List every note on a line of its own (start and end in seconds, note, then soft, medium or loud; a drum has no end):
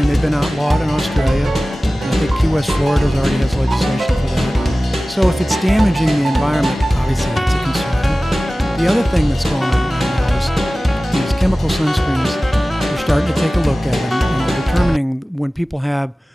0.03 0.15 C4 medium
0.03 0.14 F#4 medium
0.03 muted upright bass stroke medium
0.03 kick medium
0.03 ride medium
0.14 0.46 A1 medium
0.14 0.42 C3 medium
0.14 kick loud
0.14 ride medium
0.31 ride medium
0.42 0.70 B2 medium
0.42 snare loud
0.42 ride medium
0.59 muted upright bass stroke medium
0.59 ride medium
0.67 1.03 A1 loud
0.67 1.25 A2 medium
0.67 0.69 G#5 medium
0.67 kick loud
0.67 ride medium
0.71 1.15 A5 loud
0.88 ride medium
0.98 1.16 E3 medium
0.98 1.16 G3 medium
0.98 1.16 C#4 loud
0.98 1.16 E4 loud
0.98 snare loud
0.98 ride medium
1.16 1.54 G3 medium
1.16 1.54 B3 medium
1.16 1.54 C#4 medium
1.16 1.28 C#4 medium
1.16 1.27 E4 medium
1.16 1.28 E5 loud
1.16 muted upright bass stroke medium
1.16 kick medium
1.16 ride medium
1.26 1.59 E1 medium
1.26 1.82 E2 medium
1.26 1.44 C5 loud
1.26 kick loud
1.26 ride medium
1.44 1.71 A4 medium
1.44 1.72 C#5 loud
1.44 ride medium
1.55 1.73 E3 medium
1.55 1.73 G3 medium
1.55 1.73 C#4 loud
1.55 1.73 E4 loud
1.55 snare loud
1.55 ride medium
1.73 1.84 C#4 soft
1.73 1.84 E4 medium
1.73 muted upright bass stroke medium
1.73 ride medium
1.83 1.96 A1 medium
1.83 2.38 A2 loud
1.83 kick loud
1.83 ride medium
2.01 2.38 G3 medium
2.01 2.38 B3 medium
2.01 2.38 C#4 medium
2.01 muted upright bass stroke medium
2.01 ride medium
2.12 2.27 A1 medium
2.12 2.29 E3 medium
2.12 2.29 G3 medium
2.12 2.29 C#4 medium
2.12 2.29 E4 loud
2.12 snare loud
2.12 ride medium
2.29 2.41 C#4 medium
2.29 2.40 E4 medium
2.29 2.41 C6 loud
2.29 muted upright bass stroke medium
2.29 kick medium
2.29 ride medium
2.40 2.55 G1 medium
2.40 2.68 G2 medium
2.40 kick loud
2.40 ride loud
2.58 muted upright bass stroke medium
2.58 ride medium
2.68 2.83 F#1 medium
2.68 2.96 F#2 medium
2.68 2.86 C6 medium
2.68 snare loud
2.68 ride medium
2.86 3.14 G#5 loud
2.86 ride medium
2.96 3.29 E1 loud
2.96 3.51 E2 medium
2.96 3.40 F#3 medium
2.96 3.40 G#3 soft
2.96 3.40 D4 medium
2.96 kick loud
2.96 ride medium
3.14 ride medium
3.23 3.41 D3 medium
3.23 3.41 G#3 loud
3.23 3.42 B3 loud
3.23 3.41 E4 loud
3.23 snare loud
3.23 ride medium
3.42 3.53 B3 medium
3.42 3.52 E4 medium
3.42 muted upright bass stroke medium
3.42 kick medium
3.42 ride medium
3.52 3.85 B1 medium
3.52 4.07 B2 medium
3.52 kick loud
3.52 ride medium
3.67 3.80 F#3 soft
3.67 3.80 G#3 soft
3.67 3.80 D4 medium
3.67 3.69 A#5 medium
3.67 ride medium
3.71 3.81 G#5 medium
3.71 3.82 B5 loud
3.81 3.98 D3 loud
3.81 3.98 G#3 loud
3.81 3.98 B3 medium
3.81 3.97 E4 loud
3.81 3.98 D5 medium
3.81 3.99 F#5 loud
3.81 snare loud
3.81 ride medium
3.98 4.09 B3 soft
3.98 4.08 E4 medium
3.98 4.09 C5 loud
3.98 4.10 E5 loud
3.98 muted upright bass stroke medium
3.98 ride medium
4.08 4.41 E1 medium
4.08 4.63 E2 medium
4.08 4.64 B4 loud
4.08 kick loud
4.08 ride medium
4.27 ride medium
4.37 4.54 D3 medium
4.37 4.54 G#3 medium
4.37 4.55 B3 loud
4.37 4.54 E4 medium
4.37 snare loud
4.37 ride medium
4.55 4.72 F#3 medium
4.55 4.72 G#3 medium
4.55 4.66 B3 medium
4.55 4.72 D4 medium
4.55 4.65 E4 medium
4.55 muted upright bass stroke medium
4.55 kick medium
4.55 ride medium
4.66 4.98 B1 medium
4.66 4.93 B2 medium
4.66 kick loud
4.66 ride medium
4.83 ride medium
4.93 5.21 C#3 medium
4.93 snare loud
4.93 ride loud
5.11 muted upright bass stroke medium
5.11 ride medium
5.21 5.54 D2 medium
5.21 5.49 D3 loud
5.21 5.65 E3 medium
5.21 5.65 F#3 medium
5.21 5.66 C4 medium
5.21 kick loud
5.21 ride medium
5.40 ride medium
5.50 5.67 D3 loud
5.50 5.67 A3 medium
5.50 5.68 C4 loud
5.50 5.66 F#4 loud
5.50 5.68 A5 loud
5.50 snare loud
5.50 ride medium
5.67 5.78 C4 medium
5.67 5.78 F#4 medium
5.67 5.78 E5 loud
5.67 muted upright bass stroke medium
5.67 kick medium
5.67 ride medium
5.77 6.11 A1 medium
5.77 6.06 F#2 medium
5.77 5.94 E3 medium
5.77 5.94 F#3 soft
5.77 5.94 C4 medium
5.77 5.94 A5 loud
5.77 kick loud
5.77 ride medium
5.96 6.06 A5 loud
5.96 ride medium
6.06 6.34 B2 medium
6.06 6.23 E5 loud
6.06 snare loud
6.06 ride medium
6.25 6.34 A5 loud
6.25 muted upright bass stroke medium
6.25 ride medium
6.31 6.67 A1 loud
6.31 6.89 A2 medium
6.31 6.55 C#3 medium
6.31 6.55 G3 medium
6.31 6.56 B3 medium
6.31 6.34 G#5 medium
6.35 6.52 A5 loud
6.35 kick loud
6.35 ride medium
6.53 6.63 E5 medium
6.53 ride medium
6.63 6.80 E3 medium
6.63 6.80 G3 loud
6.63 6.80 C#4 medium
6.63 6.79 E4 medium
6.63 6.80 A5 loud
6.63 snare loud
6.63 ride medium
6.80 6.91 C#4 medium
6.80 6.90 E4 medium
6.80 7.36 A5 loud
6.80 muted upright bass stroke medium
6.80 kick medium
6.80 ride medium
6.90 7.23 E1 medium
6.90 7.45 E2 medium
6.90 kick loud
6.90 ride medium
7.08 ride medium
7.17 7.35 E3 medium
7.17 7.36 G3 loud
7.17 7.36 C#4 loud
7.17 7.34 E4 loud
7.17 snare medium
7.36 7.47 C#4 medium
7.36 7.46 E4 medium
7.36 7.66 F#4 loud
7.36 muted upright bass stroke medium
7.36 floor tom loud
7.47 7.79 A1 medium
7.47 8.01 A2 medium
7.47 kick loud
7.47 crash loud
7.65 7.77 E4 loud
7.65 ride medium
7.75 8.02 E3 medium
7.75 8.03 G3 medium
7.75 7.94 C#4 loud
7.75 8.03 C#4 medium
7.75 8.03 E4 loud
7.75 snare loud
7.75 ride medium
7.93 8.03 B3 medium
7.93 kick medium
7.93 ride medium
8.03 8.36 E1 medium
8.03 8.24 C#4 loud
8.03 kick loud
8.03 ride medium
8.22 8.35 E4 loud
8.22 ride medium
8.32 8.49 E3 medium
8.32 8.49 G3 medium
8.32 8.50 C#4 loud
8.32 8.49 C#4 medium
8.32 8.48 E4 medium
8.32 snare loud
8.32 ride medium
8.49 8.61 B3 medium
8.49 8.60 C#4 medium
8.49 8.59 E4 medium
8.49 muted upright bass stroke medium
8.49 ride medium
8.60 8.92 A1 loud
8.60 9.14 A2 medium
8.60 8.77 C#4 medium
8.60 kick loud
8.60 ride medium
8.78 8.91 B3 medium
8.78 ride medium
8.87 9.04 E3 medium
8.87 9.05 G3 medium
8.87 9.05 C#4 loud
8.87 9.17 C#4 medium
8.87 9.04 E4 medium
8.87 snare loud
8.87 ride medium
9.05 9.16 C#4 soft
9.05 9.15 E4 medium
9.05 kick medium
9.05 ride medium
9.16 9.48 E1 medium
9.16 9.70 E2 loud
9.16 kick loud
9.16 ride medium
9.35 ride medium
9.45 9.61 E3 medium
9.45 9.61 G3 medium
9.45 9.62 C#4 medium
9.45 9.61 E4 medium
9.45 snare loud
9.45 ride loud
9.61 9.73 C#4 medium
9.61 9.72 E4 medium
9.61 9.71 F#4 loud
9.61 muted upright bass stroke medium
9.61 ride medium
9.72 10.04 A1 medium
9.72 10.27 A2 medium
9.72 9.92 F#4 loud
9.72 kick loud
9.72 ride medium
9.90 10.02 E4 loud
9.90 ride medium
10.00 10.27 E3 medium
10.00 10.28 G3 medium
10.00 10.20 C#4 medium
10.00 10.28 C#4 medium
10.00 10.28 E4 medium
10.00 snare loud
10.00 ride medium
10.18 10.29 B3 medium
10.18 muted upright bass stroke medium
10.18 kick medium
10.18 ride medium
10.28 10.60 E1 medium
10.28 10.83 E2 medium
10.28 10.49 C#4 medium
10.28 kick loud
10.28 ride medium
10.46 10.60 E4 medium
10.46 ride medium
10.57 10.73 E3 medium
10.57 10.74 G3 medium
10.57 10.74 C#4 loud
10.57 10.77 C#4 medium
10.57 10.73 E4 medium
10.57 snare loud
10.57 ride medium
10.74 10.85 B3 medium
10.74 10.85 C#4 medium
10.74 10.84 E4 medium
10.74 muted upright bass stroke medium
10.74 ride medium
10.85 11.17 A1 medium
10.85 11.39 A2 medium
10.85 11.06 C#4 medium
10.85 kick loud
10.85 ride medium
11.03 11.13 B3 medium
11.03 ride medium
11.12 11.29 E3 medium
11.12 11.29 G3 medium
11.12 11.29 C#4 medium
11.12 11.39 C#4 medium
11.12 11.28 E4 medium
11.12 snare loud
11.12 ride medium
11.30 11.41 C#4 medium
11.30 11.40 E4 medium
11.30 muted upright bass stroke medium
11.30 kick medium
11.30 ride medium
11.40 11.73 E1 medium
11.40 11.68 B2 medium
11.40 kick loud
11.40 ride medium
11.59 ride medium
11.69 11.96 C#3 medium
11.69 snare loud
11.69 ride medium
11.86 11.96 F#4 loud
11.86 muted upright bass stroke medium
11.86 ride medium
11.97 12.29 D2 medium
11.97 12.24 D3 medium
11.97 12.17 F#4 loud
11.97 kick loud
11.97 ride medium
12.15 12.26 E4 loud
12.15 ride medium
12.25 12.42 D3 medium
12.25 12.42 A3 loud
12.25 12.42 C4 medium
12.25 12.43 D4 medium
12.25 12.41 F#4 medium
12.25 snare loud
12.25 ride medium
12.42 12.51 C4 medium
12.42 12.53 C4 medium
12.42 12.52 F#4 medium
12.42 kick medium
12.42 ride medium
12.52 12.85 A1 medium
12.52 13.07 A2 medium
12.52 12.72 D4 loud
12.52 kick loud
12.52 ride medium
12.70 12.82 E4 medium
12.70 ride medium
12.80 12.98 D3 medium
12.80 12.98 A3 medium
12.80 12.98 C4 medium
12.80 12.98 D4 medium
12.80 12.96 F#4 loud
12.80 snare loud
12.80 ride medium
12.97 13.07 C4 medium
12.97 13.09 C4 medium
12.97 13.08 F#4 medium
12.97 muted upright bass stroke medium
12.97 ride medium
13.08 13.41 D2 medium
13.08 13.34 D3 loud
13.08 13.27 D4 medium
13.08 kick loud
13.08 ride medium
13.26 13.37 C4 medium
13.26 ride medium
13.35 13.53 D3 medium
13.35 13.53 A3 medium
13.35 13.54 C4 medium
13.35 13.64 D4 medium
13.35 13.53 F#4 medium
13.35 snare loud
13.35 ride medium
13.54 13.65 C4 medium
13.54 13.64 F#4 medium
13.54 muted upright bass stroke medium
13.54 kick medium
13.54 ride medium
13.64 13.97 A1 medium
13.64 14.18 A2 medium
13.64 kick loud
13.64 ride medium
13.82 ride medium
13.93 14.10 D3 medium
13.93 14.10 A3 medium
13.93 14.10 C4 loud
13.93 14.09 F#4 loud
13.93 snare loud
13.93 ride medium
14.10 14.21 C4 medium
14.10 14.20 F#4 medium
14.10 14.41 F#4 loud
14.10 muted upright bass stroke medium
14.10 ride medium
14.20 14.53 A1 medium
14.20 14.75 A2 loud
14.20 14.31 C#5 loud
14.20 14.32 E5 medium
14.20 14.32 A5 loud
14.20 kick loud
14.20 ride medium
14.38 14.52 E4 medium
14.38 14.45 C#5 medium
14.38 14.45 E5 medium
14.38 14.46 A5 loud
14.38 ride medium
14.48 14.65 E3 medium
14.48 14.66 G3 medium
14.48 14.66 C#4 medium
14.48 14.70 C#4 medium
14.48 14.65 E4 medium
14.48 14.59 C#5 medium
14.48 14.60 E5 medium
14.48 14.60 A5 medium
14.48 snare loud
14.48 ride medium
14.66 14.80 B3 medium
14.66 14.77 C#4 soft
14.66 14.76 E4 medium
14.66 14.73 C#5 medium
14.66 14.73 E5 medium
14.66 14.73 A5 medium
14.66 muted upright bass stroke medium
14.66 kick medium
14.66 ride medium
14.76 14.96 E1 medium
14.76 14.96 E2 loud
14.76 14.95 C#4 medium
14.76 14.88 C#5 medium
14.76 14.88 E5 medium
14.76 14.89 A5 medium
14.76 kick loud
14.76 ride medium